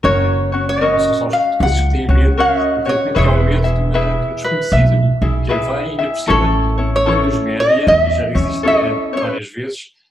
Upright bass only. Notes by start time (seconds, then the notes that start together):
0.04 F#1
1.60 C#2
2.09 C#2
3.16 E1
4.72 B1
5.22 B1
6.29 A1
7.87 E2
8.35 E2